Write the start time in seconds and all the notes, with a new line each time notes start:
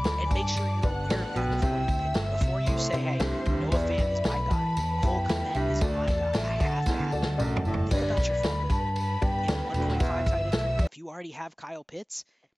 Already playing: B3 D4 G4 B4 D5 D6
0.04 D2 B5, snare, ride, tambourine
0.25 G#5
0.31 G2 A5, kick, ride, tambourine
0.56 G2, ride, tambourine
0.82 G1 B3 D4 G4 B4 D5 F#5 F#6, kick, ride, tambourine
1.09 A1 B3 D4 G4 B4 D5, snare, ride, tambourine
1.35 A#1 B2 G5, ride, tambourine
1.49 B1, snare
1.62 C2 C3 C4 E4 G4 C5 E5 G5 E6, kick, ride, tambourine
1.88 D2, kick, ride, tambourine
2.14 G1 E5, snare, ride, tambourine
2.41 C3, kick, ride, tambourine
2.66 A2 C5 C6, kick, ride, tambourine
2.92 C3 C4 E4 G4 C5 E5, ride, tambourine
3.19 C2 G2 C4 E4 G4 C5 E5, snare, ride, tambourine
3.46 D2 G2, kick, ride, tambourine
3.59 D#2
3.72 E2 B3 E4 G4 B4 D5 E5 B5, kick, ride, tambourine
3.98 F#2, kick, ride, tambourine
4.24 B1 B5, snare, ride, tambourine
4.51 E3 A5, kick, ride, tambourine
4.77 E2, ride, tambourine
4.98 A5
5.03 F#2 B3 E4 G4 B4 E5 G5, kick, ride, tambourine
5.29 E2 B3 E4 G4 B4 E5, snare, ride, tambourine
5.55 C2 G2 E5, ride, tambourine
5.68 C#2
5.81 D2 A3 D4 F#4 A4 D5 A5, kick, ride, tambourine
6.07 E2, kick, snare, ride, tambourine
6.33 A1 E5, snare, ride, tambourine
6.60 D3 F#5, kick, ride, tambourine
6.86 E2, kick, snare, tambourine
7.00 D3
7.12 D2 A3 D4 F#4 A4 D5, tambourine
7.22 D2, snare
7.38 B1 F#2 A3 D4 F#4 A4 D5 F#5, mid tom, tambourine
7.56 floor tom
7.64 F#1 A2 A5, tambourine
7.74 floor tom
7.91 G1 G2 B3 D4 G4 B4 C#5 D5 B5, kick, crash, tambourine
7.97 D5
8.17 B1, kick, snare, ride, tambourine
8.43 D2 B5, snare, ride, tambourine
8.69 G2 A5, kick, ride, tambourine
8.96 ride, tambourine
9.21 G2 B3 D4 G4 B4 D5 G5, kick, ride, tambourine
9.48 D2 B3 D4 G4 B4 D5, snare, ride, tambourine
9.74 E1 D2, ride, tambourine
9.87 D#1, snare
9.94 F#5
10.00 E2 B3 E4 G4 B4 E5 E6, kick, ride, tambourine
10.26 G1, kick, ride, tambourine
10.52 B1, snare, ride, tambourine
10.79 E2 D5, kick, ride, tambourine